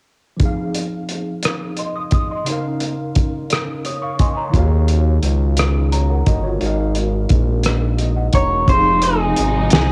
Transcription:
0.37 F3 C4, kick, closed hi-hat
0.41 D#4 G#4
0.45 F5
0.74 closed hi-hat
1.09 closed hi-hat
1.43 cross-stick, closed hi-hat
1.77 D#5 C6, closed hi-hat
1.96 D#6
2.11 D#6, kick, closed hi-hat
2.31 D#5 C6
2.44 C#3 C#4, closed hi-hat
2.48 D#4 A#4
2.52 F5
2.80 closed hi-hat
3.16 kick, closed hi-hat
3.50 cross-stick, closed hi-hat
3.85 C#5 D#6, closed hi-hat
4.02 F5 C#6
4.19 D#5 G#5 C6, kick, closed hi-hat
4.37 C#5 A#5
4.50 D#3 D#4 F4
4.54 D#2 G#4 C#5, kick, closed hi-hat
4.59 F#4 F5
4.88 closed hi-hat
5.23 C#2, closed hi-hat
5.57 cross-stick, closed hi-hat
5.92 C#5 A#5, closed hi-hat
6.10 A#4 F#5
6.26 G1 F#4 D#5, kick, closed hi-hat
6.43 F4 C#5
6.58 G#3 D#4 F#4, closed hi-hat
6.62 G#1 A#4 D#5
6.66 F5
6.95 closed hi-hat
7.29 A#1, kick, closed hi-hat
7.63 cross-stick, closed hi-hat
7.98 D#5, closed hi-hat
8.16 F#5
8.33 E1 C#5 A#5, kick, closed hi-hat
8.65 F1 C3 F3 G#3 C4 D#4, kick, closed hi-hat
8.69 D#4 G#4 C5
8.74 F5
9.02 G#4, closed hi-hat
9.36 G#1, closed hi-hat
9.70 C2 G#4, snare, closed hi-hat

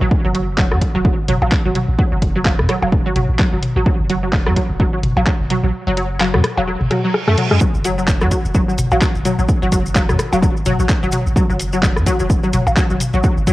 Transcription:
0.01 A1 F#3
0.11 kick
0.25 F#1 F#3
0.35 F#3, closed hi-hat
0.58 F#3, kick, clap
0.71 F#2 F#3, cross-stick
0.81 kick, closed hi-hat
0.95 E1 F#3
1.05 F#3, kick
1.28 F#1 F#3, closed hi-hat, high tom
1.42 A1 F#3, percussion blips
1.52 kick, clap
1.65 E1 F#3
1.75 F#3, closed hi-hat, high tom
1.88 A1
1.99 F#3, kick
2.12 F#1 F#3
2.22 kick, closed hi-hat
2.36 F#3
2.45 F#3, kick, clap, percussion blips
2.59 F#2, cross-stick, high tom
2.69 F#3, cross-stick, closed hi-hat
2.82 E1 F#3, percussion blips
2.92 kick
3.06 F#3
3.16 F#1 F#3, closed hi-hat, high tom
3.29 A1
3.39 F#3, kick, clap
3.53 E1 F#3
3.63 closed hi-hat, high tom
3.76 A1 F#3
3.86 F#3, kick
4.00 F#1
4.10 F#3, closed hi-hat
4.23 F#3
4.33 kick, clap
4.46 F#2 F#3, cross-stick
4.56 F#3, kick, closed hi-hat
4.70 E1
4.80 F#3, kick
4.93 F#3
5.03 F#1, closed hi-hat, high tom
5.17 A1 F#3, percussion blips
5.27 F#3, kick, clap
5.40 E1
5.50 F#3, closed hi-hat, high tom
5.63 A1 F#3
5.87 F#1 F#3
5.97 F#3, closed hi-hat
6.20 F#3, clap, percussion blips
6.34 F#2 F#3, cross-stick, high tom
6.44 cross-stick, closed hi-hat
6.57 E1 F#3, percussion blips
6.67 F#3, reverse cymbal
6.81 F#1, high tom
6.91 F#3, cross-stick, closed hi-hat, high tom
7.04 F#3
7.14 cross-stick
7.28 F#2 A3, cross-stick
7.38 F#3, closed hi-hat, high tom
7.51 F#2 G#3, cross-stick
7.61 F#3, kick, maracas
7.75 F#1, maracas
7.84 F#3, closed hi-hat, maracas
7.98 F#3, maracas
8.08 kick, clap, maracas
8.21 F#2 F#3, cross-stick, maracas
8.31 F#3, kick, closed hi-hat, maracas
8.45 E1, maracas
8.55 F#3, kick, maracas
8.68 F#3, maracas
8.78 F#1, closed hi-hat, high tom, maracas
8.91 A1 F#3, percussion blips, maracas
9.02 F#3, kick, clap, maracas
9.15 E1, maracas
9.25 F#3, closed hi-hat, high tom, maracas
9.39 A1 F#3, maracas
9.48 kick, maracas
9.62 F#1 F#3, maracas
9.72 F#3, kick, closed hi-hat, maracas
9.86 maracas
9.95 F#3, kick, clap, percussion blips, maracas
10.09 F#2 F#3, cross-stick, high tom, maracas
10.19 cross-stick, closed hi-hat, maracas
10.32 E1 F#3, percussion blips, maracas
10.42 F#3, kick, maracas
10.57 maracas
10.65 F#1 F#3, closed hi-hat, high tom, maracas
10.79 A1 F#3, maracas
10.89 kick, clap, maracas
11.03 E1 F#3, maracas
11.12 F#3, closed hi-hat, high tom, maracas
11.26 A1, maracas
11.36 F#3, kick, maracas
11.50 F#1 F#3, maracas
11.60 closed hi-hat, maracas
11.73 F#3, maracas
11.83 F#3, kick, clap, maracas
11.97 F#2, cross-stick, maracas
12.06 F#3, kick, closed hi-hat, maracas
12.19 E1 F#3, maracas
12.30 kick, maracas
12.43 F#3, maracas
12.53 F#1 F#3, closed hi-hat, high tom, maracas
12.67 A1, percussion blips, maracas
12.77 F#3, kick, clap, maracas
12.90 E1 F#3, maracas
13.00 closed hi-hat, high tom, maracas
13.13 A1 F#3, maracas
13.23 F#3, kick, maracas
13.37 F#1, maracas
13.47 F#3, kick, closed hi-hat, maracas

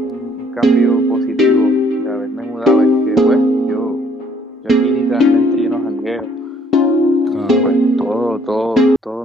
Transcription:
Already playing: A#3 C4 G#4
0.63 A#3 C4 G#4
1.39 C4 D#4 G4
2.66 C4 D#4 G4
3.17 A#3 C4 G#4
4.69 A#3 C4 G#4
5.20 C#4 D#4 F4
6.73 C#4 D#4 F4
7.49 A#3 C4 G#4
8.76 A#3 C4 G#4

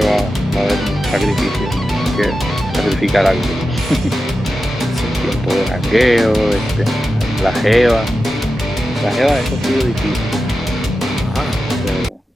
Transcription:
Already playing: B1 F#2 B2
0.01 B0 B1 F#2 B2, kick, snare, ride
0.10 F#4
0.18 B0 B1 F#2, kick, ride
0.35 B0 B1 F#2, kick, ride
0.52 A1 B1 F#2 B2, kick, ride
0.70 G1 G2 D3 G3 G5, kick, snare, ride
0.79 B4
0.86 G1 G2 D3 D5, kick, ride
0.96 G5
1.04 B0 B1 F#2 B2 F#5, kick, crash
1.14 G5
1.21 B0 B1 F#2 A5, kick, ride
1.32 B5
1.38 B0 B1 F#2 B2 D6, kick, snare, ride
1.47 C#6
1.54 B0 B1 F#2 B5, kick, ride
1.65 A5
1.71 B0 B1 F#2 B5, kick, ride
1.77 C#6
1.83 B5
1.89 A1 B1 F#2 B2 A5, kick, ride
1.96 C#6
2.04 B0 B1 F#2 D6, kick, snare, ride
2.14 C#6
2.23 B1 F#2 B5, kick, ride
2.31 A5
2.41 B0 B1 F#2 B2 B5, kick, ride
2.51 C#6
2.58 B0 B1 F#2 A5, kick, ride
2.70 G5
2.74 B0 B1 F#2 B2 F#5, kick, snare, ride
2.86 B4
2.91 B0 B1 F#2, kick, ride
3.08 D1 D2 A2 D3, kick, ride
3.25 B0 D2 A2 D3, kick, ride
3.43 E1 E2 B2 E3, kick, snare
3.60 A#1 E2 B2, floor tom
3.77 B0 B1 F#2 B2, kick, crash
3.95 B0 B1 F#2, kick, ride
4.11 C1 C2 G2 C3, snare, ride
4.28 B0 B1 F#2, kick, ride
4.45 B0 B1 F#2 B2, kick, ride
4.63 D1 D2 A2 D3, kick, ride
4.79 B0 B1 F#2, snare, ride
4.95 E1 E2 B2 E3, kick, ride
5.14 B0 B1 F#2 B2, kick, ride
5.31 B0 B1 F#2, kick, ride
5.48 C1 C2 G2 C3, snare, ride
5.66 B0 B1 F#2, kick, ride
5.82 B0 B1 F#2 B2, kick, ride
6.00 D1 D2 A2 D3, kick, ride
6.18 B0 B1 F#2, snare, ride
6.35 E1 E2 B2 E3, kick, ride
6.52 D1 D2 A2 D3, kick, crash
6.69 D1 D2 A2, kick, ride
6.86 D1 D2 A2 D3, snare, ride
7.04 D1 D2 A2, kick, ride
7.21 D1 D2 A2 D3, kick, ride
7.37 E1 E2 B2 E3, kick, ride
7.55 D1 D2 A2, snare, ride
7.72 G1 G2 D3 G3, kick, ride
7.89 D1 D2 A2 D3, kick, ride
8.07 D1 D2 A2, kick, ride
8.24 D1 D2 A2 D3, snare, ride
8.42 D1 D2 A2, kick, ride
8.59 G1 G2 D3 G3, kick, ride
8.77 E1 E2 B2 E3, kick, ride
8.94 D1 D2 A2 D3, snare
9.11 D1 D2 A2 D3, snare
9.28 B0 B1 F#2 B2, kick, crash
9.46 B0 B1 F#2, kick, ride
9.63 C1 C2 G2 C3, snare, ride
9.80 B0 B1 F#2, kick, ride
9.97 B0 B1 F#2 B2, kick, ride
10.15 D1 D2 A2 D3, kick, ride
10.32 B0 B1 F#2, snare, ride
10.49 E1 E2 B2 E3, kick, ride
10.66 B0 B1 F#2 B2, kick, ride
10.84 B0 B1 F#2, kick, ride
11.01 C1 C2 G2 C3, snare, ride
11.18 B0 B1 F#2, kick, ride
11.35 B0 B1 F#2 B2, kick, ride
11.53 D1 D2 A2 D3, kick, ride
11.69 B0 B1 F#2, snare, ride
11.87 E1 E2 B2 E3, kick, ride
12.04 A1 A2 E3 A3, kick, crash

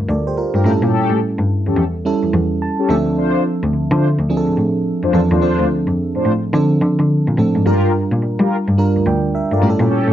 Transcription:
Already playing: G3 D4 F4 A#4
0.09 D2 A4 D5
0.27 G4 C5
0.37 F4 A#4
0.54 G2 D4 F4 G4 A#4
0.65 A2 G3 C#4 E4 A4
0.82 A#2 C#4 G4 A4
0.93 C#4 G4 A4
1.10 A2
1.39 G2
1.67 E2 C#4 G4 A4
1.77 E2
2.05 G3 C#4 E4 A4
2.23 E2
2.33 E2
2.62 A5
2.79 C#4 G4 A4
2.89 D2 F3 C4 D4 A4 E5
3.17 D4 F4 C5
3.63 D2
3.73 D3
3.91 D3 D4 F4 C5
4.19 D2
4.29 F3 C4 D4 G#4
4.37 A4
4.47 A2
4.57 A2
5.03 F2 D4 F4 C5
5.13 E2 F3 C4 D4 A4
5.31 D#2 D4 F4 C5
5.41 F3 C4 D4 F4 A4 C5
5.59 D2
5.87 F2
6.15 A2 D4 F4 C5
6.26 A2
6.54 D3 F3 C4 D4 A4
6.82 D3
6.99 D3
7.27 A#2
7.38 A2 F3 C4 D4 A4
7.55 G#2
7.65 G2 G3 D4 F4 G4 A#4
8.12 A#2
8.22 G3
8.39 G3 F4 G4 A#4
8.68 G2
8.78 G3 D4 F4 A#4
8.96 D2
9.06 D2 D5 G5
9.35 A#4 E5
9.51 G2 F4 G4 A4 A#4 D5
9.62 A2 G3 C#4 E4 G4
9.70 A4
9.79 A#2 C#4 G4 A4
9.90 C#4 G4 A4
10.08 A2

